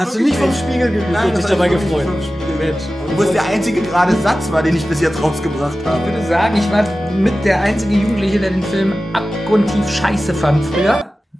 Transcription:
0.30 E2 B2 E3 G#3 B3 E4
0.81 E3 G#3 B3 E4
0.98 E2 B2 E3 G#3 B3 E4
1.51 E3 G#3 B3 E4
1.68 C#2 C#3 E3 G#3 C#4 E4
1.86 G#3 C#4 E4
2.03 E3 G#3 C#4 E4
2.21 G#3 C#4 E4
2.40 C#3 E3 G#3 C#4 E4
2.73 E3 G#3 C#4 E4
2.88 G#3 C#4 E4
3.07 A1 A2 E3 A3 C#4 E4
3.60 A3 C#4 E4
3.76 A2 E3 A3 C#4 E4
4.11 D2 D3 F#3 A3 D4 E4
4.65 A3 D4 E4
4.80 F#3 A3 D4 E4
4.96 A3 D4 E4
5.15 D3 F#3 A3 D4 E4
5.50 F#3 A3 D4 E4
5.69 A3 D4 E4
5.84 E2 B2 E3 G#3 B3 E4
6.38 E3 G#3 B3 E4
6.53 E2 B2 E3 G#3 B3 E4
7.08 E3 G#3 B3 E4
7.24 C#2 C#3 E3 G#3 C#4
7.28 E4
7.42 C#4 E4
7.47 G#3
7.59 E3 G#3 C#4 E4
7.76 G#3 C#4 E4
7.93 C#3 E3 G#3 C#4 E4
8.27 E3 G#3 C#4 E4
8.44 G#3 C#4 E4
8.61 A1 A2 E3 A3 C#4 E4
9.14 C#4 E4
9.19 A3
9.32 A2 E3 A3 C#4 E4
9.66 D2 D3 F#3 A3 D4 E4
10.18 A3 D4 E4
10.34 F#3 A3 D4 E4
10.54 A3 D4 E4
10.71 D3 F#3 A3 D4 E4 D5

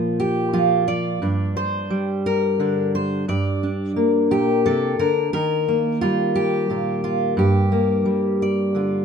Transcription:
Already playing: A#2 F3 F4
0.20 G4
0.53 F3 F4
0.88 D5
1.22 G2 D4
1.57 C5
1.90 G3
2.26 A#4
2.60 D3 D4
2.95 C5
3.28 G2 D5
3.63 D4
3.96 A#3
4.31 A#2 G4
4.66 C3 A4
4.99 D3 A#4
5.33 D#3 A#4
5.68 A#3
6.01 G3 F4
6.36 G4
6.70 A#2 F4
7.04 F4
7.37 G2 G4
7.72 A#3
8.05 G3
8.42 D5
8.75 D3 F4

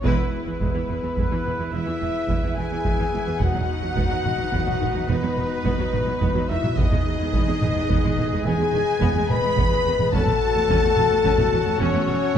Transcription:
0.03 E1 E2 G#3 B3 E4 G#4 B4 E5, taiko
0.08 B3
0.19 E2 E3
0.46 E2 E3
0.61 E1 E2 G#3, taiko
0.75 E2 E3
0.89 E1 E2 E3
1.03 E2 E3
1.17 E1 E2 G#3, taiko
1.31 E2 E3
1.45 E1 E2 E3
1.59 E2 E3
1.72 E1 E2 G#3 E4 E5
1.86 E2 E3
2.00 E1 E2 E3
2.28 E1 E2 G#3, taiko
2.42 E2 E3
2.56 E1 E2 E3 G#4 G#5
2.71 E2 E3
2.84 E1 E2 G#3, taiko
2.99 E2 E3
3.12 E1 E2 E3
3.27 E2 E3
3.40 E1 E2 B3 D#4 F#4 B4 D#5 F#5, taiko
3.54 E2 F#3, taiko mid
3.82 E2 F#3
3.95 E1 E2 B3, taiko
4.09 E2 F#3
4.23 E1 E2 D#3, taiko mid
4.38 E2 F#3
4.52 E1 E2 B3, taiko
4.66 E2 F#3, taiko mid
4.80 E1 E2 D#3, taiko mid
4.94 E2 F#3
5.08 E1 E2 B3 B4
5.22 E2 F#3
5.36 E1 E2 D#3
5.64 E1 E2 B3, taiko
5.78 E2 F#3
5.93 E1 E2 D#3, taiko mid
6.06 E2 F#3
6.21 E1 E2 B3, taiko
6.34 E2 F#3
6.48 E1 E2 D#3 E4 E5
6.62 E2 F#3, taiko mid
6.76 E1 E2 B3 D#4 G#4 B4 D#5, taiko
6.91 E2 G#3, taiko mid
7.19 E2 G#3
7.33 E1 E2 B3, taiko
7.47 E2 G#3
7.61 E1 E2 D#3, taiko mid
7.76 E2 G#3
7.88 E1 E2 B3, taiko
8.03 E2 G#3, taiko mid
8.17 E1 E2 D#3, taiko mid
8.31 E2 G#3
8.44 E1 E2 B3 G#4 G#5
8.58 E2 G#3
8.73 E1 E2 D#3
9.00 E1 E2 B3, taiko
9.14 E2
9.18 G#3
9.28 E1 E2 D#3 B4 B5, taiko mid
9.42 E2 G#3
9.57 E1 E2 B3, taiko
9.70 E2 G#3
9.85 E1 E2 D#3
9.99 E2 G#3, taiko mid
10.12 E1 E2 C#4 F#4 A4 F#5 A5, taiko
10.26 E2 A3, taiko mid
10.54 E2 A3
10.68 E1 E2 C#4, taiko
10.83 E2 A3
10.96 E1 E2 F#3, taiko mid
11.09 E2 A3
11.24 E1 E2 C#4, taiko
11.38 E2 A3, taiko mid
11.52 E1 E2 F#3, taiko mid
11.66 E2 A3
11.79 E1 E2 C#4 C#5
11.93 E2 A3
12.07 E1 E2 F#3
12.34 E2

